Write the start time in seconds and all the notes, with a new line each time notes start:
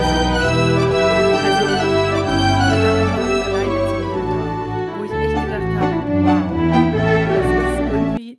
Already playing: B4
0.00 B1 D#4 G5 G6
0.33 F#5 F#6
0.43 E1 E4 G4 E5 E6
0.77 D5 D6
0.89 F#1 B4 E5 E6
1.12 A4
1.34 G1 D4 G5 G6
1.68 F#5 F#6
1.79 E4 G4 E5 E6
2.14 D5 D6
2.25 G1 C#4 E4 G5 G6
2.60 F#5 F#6
2.71 F#1 A4 E5 E6
3.06 D5 D6
3.17 G1 B3 G4 E5 E6
3.52 D5 D6
3.63 E4 C#5 C#6
4.00 B4 B5
4.13 A1 D4 F#4 A4 A5
4.62 A1 F#4
4.88 E4
5.10 D2 A4
5.34 D4 F#5 A5
5.46 G4
5.57 A1 F#4
5.80 D4 F#5 A5
5.92 E4
6.04 F#2 D4
6.26 D4 F#5 A5
6.38 C#4
6.49 E2 E4
6.72 B3 G5
6.94 A1 C#4 A4 E5 G5
7.29 G4
7.40 B1 D4 F#4 D5 F#5
7.64 G5
7.76 D4
7.87 A1 A3 C#4 E5 A5